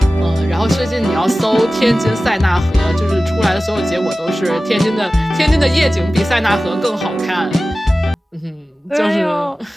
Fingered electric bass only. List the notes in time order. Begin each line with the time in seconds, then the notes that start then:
0.01 E2
2.24 muted fingered electric bass stroke
2.40 E2
2.74 E2
5.14 E3
5.48 E2
7.71 muted fingered electric bass stroke
7.87 E2